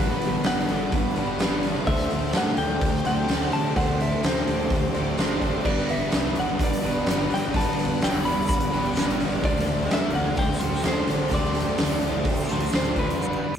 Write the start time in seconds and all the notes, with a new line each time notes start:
Already playing: G2 G3 B3 D4 F#4 G4 F#5 B5 D6
0.00 G1 D3 G3 B3 D4 F#4 B4
0.11 snare
0.22 B3, open hi-hat
0.44 G1 G2 D3 G3 D4 F#5, snare, open hi-hat, tambourine
0.67 G1 D3 G3 F#4, open hi-hat
0.91 G1 G2 D3 G3 D4 F#4 B4, kick, open hi-hat
0.96 G3
1.15 G1 D3 G3 B3 D4 G4 B4, open hi-hat
1.39 G1 G3 B3 D4 B4, snare, open hi-hat, tambourine
1.62 D3 G3 F#4, open hi-hat
1.85 D2 D3 G3 A3 D4 G4 A4 C5 E5 G5 C6, kick, open hi-hat
1.90 C5
2.00 snare
2.10 D2 A3, open hi-hat
2.33 G2 D3 A3 C4 D4, snare, open hi-hat, tambourine
2.37 F#5
2.57 D2 D4 G4 G5, open hi-hat
2.61 A3
2.80 D2 D3 G3 A3 C4 D4 G4, kick, open hi-hat
2.85 C5
3.05 D2 D3 F#3 A3 D4 F#4 C5 G5, open hi-hat
3.09 A3
3.28 D2 D3 A3 D4 C5, snare, open hi-hat, tambourine
3.43 F#5
3.52 D3 A3 D4 G4 A5, open hi-hat
3.75 D2 D3 G3 A3 D4 G4 C5 F#5, kick, open hi-hat
3.80 C5
4.00 A3 E5, open hi-hat
4.23 D2 D3 A3 C4 D4 C5, snare, open hi-hat, tambourine
4.47 D2 A3 D4 G4, open hi-hat
4.69 D2 D3 G3 A3 C4 G4 C5, kick, open hi-hat
4.73 D4
4.94 D2 D3 F#3 A3 D4 F#4 C5, open hi-hat
5.17 F#1 D3 A3 C4 D4 C5, snare, open hi-hat, tambourine
5.41 A3 D4 G4, kick, open hi-hat
5.64 G1 G2 D3 G3 B3 D4 F#4 B4 D5 F#5 B5, kick, crash
5.68 B4
5.78 snare
5.88 G1 B3 E5, open hi-hat
6.11 C2 G2 D3 G3 D4, snare, open hi-hat, tambourine
6.35 G1 D3 G3 F#4, open hi-hat
6.40 F#5
6.58 G1 G2 D3 G3 D4 F#4, kick, open hi-hat
6.63 B4 D5
6.82 G1 D3 G3 B3 D4 G4 B4, open hi-hat
7.06 G1 G3 B3 D4, snare, open hi-hat, tambourine
7.10 B4
7.29 G2 D3 G3 F#4, open hi-hat
7.34 G5
7.53 G1 G2 D3 G3 B3 D4 F#4 B4 A5, kick, open hi-hat
7.57 B4
7.79 B3, open hi-hat
8.00 G1 G2 D3 G3 D4, snare, open hi-hat, tambourine
8.04 G5
8.24 G1 D3 G3 F#4 B5, open hi-hat
8.47 G1 G2 D3 G3 D4 F#4 B5, kick, open hi-hat
8.52 B4
8.71 G1 D3 G3 B3 D4 G4 B4, open hi-hat
8.96 G1 G3 B3 D4 B4, snare, open hi-hat, tambourine
9.18 D3 G3 F#4, open hi-hat
9.41 D2 D3 G3 A3 D4 G4 G5 C6 D6, kick, open hi-hat
9.45 A3 D4 A4 C5 D5
9.67 D2 A3, open hi-hat
9.89 G2 D3 A3 D4, snare, open hi-hat, tambourine
9.93 E5
10.12 D2 A3 D4 G4 F#5, open hi-hat
10.35 D2 D3 G3 A3 C4 D4 G5, kick, open hi-hat
10.40 G4 C5
10.60 D2 D3 F#3 A3 D4 F#4 C5, open hi-hat
10.82 D2 D3 A3 C4 D4 C5, snare, open hi-hat, tambourine
10.87 C5
11.07 D3 A3 D4 G4, open hi-hat
11.30 D2 D3 G3 A3 D4 G4 C5, kick, open hi-hat
11.34 C5 D5
11.44 snare
11.55 A3, open hi-hat
11.76 D2 D3 A3 C4 D4, snare, open hi-hat, tambourine
12.00 D2 A3 D4 G4, open hi-hat
12.22 D2 D3 A3 C4 D4, kick, open hi-hat
12.27 G3 G4 C5
12.47 D2 A3 D4 F#4 C5, open hi-hat
12.51 D3 F#3 A3
12.72 D2 D3 A3 D4 C5, snare, open hi-hat, tambourine
12.94 A3 D4 G4, kick, open hi-hat
12.99 B4
13.17 G2 D3 G3 B3 D4 F#4 B4 F#5 B5 D6
13.22 D4 B4
13.43 D4 F#4 B4